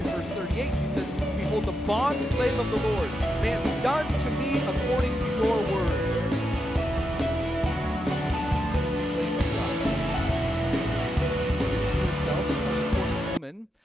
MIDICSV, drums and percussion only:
0, 0, Header, 1, 2, 480
1, 0, Start_track
1, 0, Key_signature, 3, "major"
1, 0, Tempo, 446761
1, 557, Time_signature, 4, 2, 24, 8
1, 6315, Tempo, 441176
1, 14470, End_track
2, 0, Start_track
2, 0, Title_t, "Drums"
2, 52, Note_on_c, 9, 38, 99
2, 52, Note_on_c, 9, 46, 58
2, 159, Note_off_c, 9, 38, 0
2, 159, Note_off_c, 9, 46, 0
2, 306, Note_on_c, 9, 46, 42
2, 414, Note_off_c, 9, 46, 0
2, 544, Note_on_c, 9, 36, 91
2, 544, Note_on_c, 9, 46, 64
2, 651, Note_off_c, 9, 36, 0
2, 651, Note_off_c, 9, 46, 0
2, 788, Note_on_c, 9, 36, 70
2, 798, Note_on_c, 9, 46, 48
2, 895, Note_off_c, 9, 36, 0
2, 905, Note_off_c, 9, 46, 0
2, 1039, Note_on_c, 9, 38, 99
2, 1039, Note_on_c, 9, 46, 65
2, 1146, Note_off_c, 9, 38, 0
2, 1146, Note_off_c, 9, 46, 0
2, 1275, Note_on_c, 9, 36, 73
2, 1287, Note_on_c, 9, 46, 47
2, 1383, Note_off_c, 9, 36, 0
2, 1394, Note_off_c, 9, 46, 0
2, 1535, Note_on_c, 9, 46, 62
2, 1642, Note_off_c, 9, 46, 0
2, 1760, Note_on_c, 9, 36, 73
2, 1769, Note_on_c, 9, 46, 44
2, 1867, Note_off_c, 9, 36, 0
2, 1876, Note_off_c, 9, 46, 0
2, 2011, Note_on_c, 9, 38, 52
2, 2119, Note_off_c, 9, 38, 0
2, 2125, Note_on_c, 9, 38, 53
2, 2233, Note_off_c, 9, 38, 0
2, 2250, Note_on_c, 9, 38, 67
2, 2357, Note_off_c, 9, 38, 0
2, 2367, Note_on_c, 9, 38, 71
2, 2474, Note_off_c, 9, 38, 0
2, 2480, Note_on_c, 9, 36, 97
2, 2487, Note_on_c, 9, 49, 95
2, 2588, Note_off_c, 9, 36, 0
2, 2594, Note_off_c, 9, 49, 0
2, 2726, Note_on_c, 9, 38, 28
2, 2726, Note_on_c, 9, 46, 48
2, 2834, Note_off_c, 9, 38, 0
2, 2834, Note_off_c, 9, 46, 0
2, 2967, Note_on_c, 9, 38, 103
2, 2967, Note_on_c, 9, 46, 65
2, 3074, Note_off_c, 9, 38, 0
2, 3074, Note_off_c, 9, 46, 0
2, 3203, Note_on_c, 9, 36, 72
2, 3205, Note_on_c, 9, 46, 46
2, 3310, Note_off_c, 9, 36, 0
2, 3312, Note_off_c, 9, 46, 0
2, 3442, Note_on_c, 9, 36, 94
2, 3446, Note_on_c, 9, 46, 64
2, 3550, Note_off_c, 9, 36, 0
2, 3553, Note_off_c, 9, 46, 0
2, 3682, Note_on_c, 9, 36, 74
2, 3683, Note_on_c, 9, 46, 44
2, 3790, Note_off_c, 9, 36, 0
2, 3791, Note_off_c, 9, 46, 0
2, 3926, Note_on_c, 9, 38, 107
2, 3926, Note_on_c, 9, 46, 71
2, 4034, Note_off_c, 9, 38, 0
2, 4034, Note_off_c, 9, 46, 0
2, 4165, Note_on_c, 9, 46, 46
2, 4273, Note_off_c, 9, 46, 0
2, 4401, Note_on_c, 9, 36, 95
2, 4403, Note_on_c, 9, 46, 66
2, 4508, Note_off_c, 9, 36, 0
2, 4510, Note_off_c, 9, 46, 0
2, 4646, Note_on_c, 9, 38, 31
2, 4646, Note_on_c, 9, 46, 53
2, 4753, Note_off_c, 9, 38, 0
2, 4753, Note_off_c, 9, 46, 0
2, 4883, Note_on_c, 9, 38, 105
2, 4883, Note_on_c, 9, 46, 77
2, 4990, Note_off_c, 9, 38, 0
2, 4990, Note_off_c, 9, 46, 0
2, 5120, Note_on_c, 9, 36, 74
2, 5122, Note_on_c, 9, 46, 53
2, 5228, Note_off_c, 9, 36, 0
2, 5230, Note_off_c, 9, 46, 0
2, 5250, Note_on_c, 9, 38, 31
2, 5358, Note_off_c, 9, 38, 0
2, 5363, Note_on_c, 9, 36, 97
2, 5368, Note_on_c, 9, 46, 70
2, 5470, Note_off_c, 9, 36, 0
2, 5476, Note_off_c, 9, 46, 0
2, 5598, Note_on_c, 9, 36, 76
2, 5598, Note_on_c, 9, 46, 50
2, 5705, Note_off_c, 9, 36, 0
2, 5705, Note_off_c, 9, 46, 0
2, 5837, Note_on_c, 9, 38, 98
2, 5837, Note_on_c, 9, 46, 71
2, 5945, Note_off_c, 9, 38, 0
2, 5945, Note_off_c, 9, 46, 0
2, 6082, Note_on_c, 9, 46, 50
2, 6189, Note_off_c, 9, 46, 0
2, 6314, Note_on_c, 9, 36, 99
2, 6318, Note_on_c, 9, 46, 66
2, 6423, Note_off_c, 9, 36, 0
2, 6427, Note_off_c, 9, 46, 0
2, 6557, Note_on_c, 9, 38, 30
2, 6557, Note_on_c, 9, 46, 52
2, 6665, Note_off_c, 9, 38, 0
2, 6665, Note_off_c, 9, 46, 0
2, 6793, Note_on_c, 9, 38, 108
2, 6793, Note_on_c, 9, 46, 67
2, 6902, Note_off_c, 9, 38, 0
2, 6902, Note_off_c, 9, 46, 0
2, 7031, Note_on_c, 9, 36, 77
2, 7035, Note_on_c, 9, 46, 46
2, 7139, Note_off_c, 9, 36, 0
2, 7144, Note_off_c, 9, 46, 0
2, 7270, Note_on_c, 9, 36, 102
2, 7271, Note_on_c, 9, 46, 64
2, 7379, Note_off_c, 9, 36, 0
2, 7380, Note_off_c, 9, 46, 0
2, 7508, Note_on_c, 9, 46, 45
2, 7510, Note_on_c, 9, 36, 74
2, 7617, Note_off_c, 9, 46, 0
2, 7619, Note_off_c, 9, 36, 0
2, 7748, Note_on_c, 9, 38, 102
2, 7748, Note_on_c, 9, 46, 69
2, 7856, Note_off_c, 9, 38, 0
2, 7856, Note_off_c, 9, 46, 0
2, 7990, Note_on_c, 9, 46, 49
2, 8099, Note_off_c, 9, 46, 0
2, 8227, Note_on_c, 9, 46, 69
2, 8229, Note_on_c, 9, 36, 97
2, 8336, Note_off_c, 9, 46, 0
2, 8338, Note_off_c, 9, 36, 0
2, 8468, Note_on_c, 9, 46, 51
2, 8577, Note_off_c, 9, 46, 0
2, 8698, Note_on_c, 9, 38, 109
2, 8698, Note_on_c, 9, 46, 78
2, 8807, Note_off_c, 9, 38, 0
2, 8807, Note_off_c, 9, 46, 0
2, 8945, Note_on_c, 9, 46, 52
2, 8948, Note_on_c, 9, 36, 79
2, 9054, Note_off_c, 9, 46, 0
2, 9057, Note_off_c, 9, 36, 0
2, 9189, Note_on_c, 9, 46, 73
2, 9190, Note_on_c, 9, 36, 108
2, 9297, Note_off_c, 9, 46, 0
2, 9299, Note_off_c, 9, 36, 0
2, 9434, Note_on_c, 9, 36, 78
2, 9441, Note_on_c, 9, 46, 56
2, 9543, Note_off_c, 9, 36, 0
2, 9549, Note_off_c, 9, 46, 0
2, 10153, Note_on_c, 9, 49, 115
2, 10153, Note_on_c, 9, 57, 57
2, 10154, Note_on_c, 9, 36, 111
2, 10262, Note_off_c, 9, 49, 0
2, 10262, Note_off_c, 9, 57, 0
2, 10263, Note_off_c, 9, 36, 0
2, 10299, Note_on_c, 9, 54, 27
2, 10405, Note_off_c, 9, 54, 0
2, 10405, Note_on_c, 9, 54, 64
2, 10514, Note_off_c, 9, 54, 0
2, 10636, Note_on_c, 9, 54, 90
2, 10639, Note_on_c, 9, 38, 109
2, 10639, Note_on_c, 9, 57, 57
2, 10745, Note_off_c, 9, 54, 0
2, 10748, Note_off_c, 9, 38, 0
2, 10748, Note_off_c, 9, 57, 0
2, 10764, Note_on_c, 9, 54, 69
2, 10872, Note_off_c, 9, 54, 0
2, 10893, Note_on_c, 9, 54, 28
2, 10995, Note_on_c, 9, 36, 75
2, 11002, Note_off_c, 9, 54, 0
2, 11002, Note_on_c, 9, 54, 26
2, 11104, Note_off_c, 9, 36, 0
2, 11111, Note_off_c, 9, 54, 0
2, 11118, Note_on_c, 9, 36, 89
2, 11125, Note_on_c, 9, 54, 26
2, 11125, Note_on_c, 9, 57, 53
2, 11227, Note_off_c, 9, 36, 0
2, 11228, Note_off_c, 9, 54, 0
2, 11228, Note_on_c, 9, 54, 26
2, 11234, Note_off_c, 9, 57, 0
2, 11337, Note_off_c, 9, 54, 0
2, 11353, Note_on_c, 9, 54, 75
2, 11462, Note_off_c, 9, 54, 0
2, 11485, Note_on_c, 9, 54, 27
2, 11594, Note_off_c, 9, 54, 0
2, 11594, Note_on_c, 9, 54, 94
2, 11597, Note_on_c, 9, 38, 107
2, 11597, Note_on_c, 9, 57, 62
2, 11702, Note_off_c, 9, 54, 0
2, 11706, Note_off_c, 9, 38, 0
2, 11706, Note_off_c, 9, 57, 0
2, 11846, Note_on_c, 9, 54, 72
2, 11954, Note_off_c, 9, 54, 0
2, 12073, Note_on_c, 9, 57, 58
2, 12074, Note_on_c, 9, 36, 105
2, 12182, Note_off_c, 9, 57, 0
2, 12183, Note_off_c, 9, 36, 0
2, 12215, Note_on_c, 9, 54, 29
2, 12320, Note_off_c, 9, 54, 0
2, 12320, Note_on_c, 9, 54, 73
2, 12429, Note_off_c, 9, 54, 0
2, 12430, Note_on_c, 9, 36, 79
2, 12539, Note_off_c, 9, 36, 0
2, 12544, Note_on_c, 9, 38, 106
2, 12544, Note_on_c, 9, 57, 66
2, 12566, Note_on_c, 9, 54, 89
2, 12653, Note_off_c, 9, 38, 0
2, 12653, Note_off_c, 9, 57, 0
2, 12675, Note_off_c, 9, 54, 0
2, 12686, Note_on_c, 9, 54, 71
2, 12794, Note_off_c, 9, 54, 0
2, 12812, Note_on_c, 9, 54, 30
2, 12910, Note_on_c, 9, 36, 74
2, 12915, Note_on_c, 9, 38, 32
2, 12921, Note_off_c, 9, 54, 0
2, 12926, Note_on_c, 9, 54, 26
2, 13019, Note_off_c, 9, 36, 0
2, 13024, Note_off_c, 9, 38, 0
2, 13029, Note_on_c, 9, 36, 94
2, 13032, Note_on_c, 9, 57, 61
2, 13034, Note_off_c, 9, 54, 0
2, 13035, Note_on_c, 9, 54, 27
2, 13138, Note_off_c, 9, 36, 0
2, 13140, Note_off_c, 9, 57, 0
2, 13144, Note_off_c, 9, 54, 0
2, 13164, Note_on_c, 9, 54, 26
2, 13273, Note_off_c, 9, 54, 0
2, 13285, Note_on_c, 9, 54, 73
2, 13394, Note_off_c, 9, 54, 0
2, 13401, Note_on_c, 9, 54, 29
2, 13503, Note_off_c, 9, 54, 0
2, 13503, Note_on_c, 9, 54, 87
2, 13512, Note_on_c, 9, 38, 105
2, 13512, Note_on_c, 9, 57, 64
2, 13612, Note_off_c, 9, 54, 0
2, 13621, Note_off_c, 9, 38, 0
2, 13621, Note_off_c, 9, 57, 0
2, 13742, Note_on_c, 9, 54, 70
2, 13851, Note_off_c, 9, 54, 0
2, 13986, Note_on_c, 9, 36, 111
2, 13986, Note_on_c, 9, 57, 60
2, 14095, Note_off_c, 9, 36, 0
2, 14095, Note_off_c, 9, 57, 0
2, 14114, Note_on_c, 9, 54, 29
2, 14223, Note_off_c, 9, 54, 0
2, 14228, Note_on_c, 9, 54, 70
2, 14337, Note_off_c, 9, 54, 0
2, 14470, End_track
0, 0, End_of_file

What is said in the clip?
in verse 38, she says, Behold, the bond slave of the Lord, may it be done to me according to your word. She's a slave of God. She didn't see herself as some important woman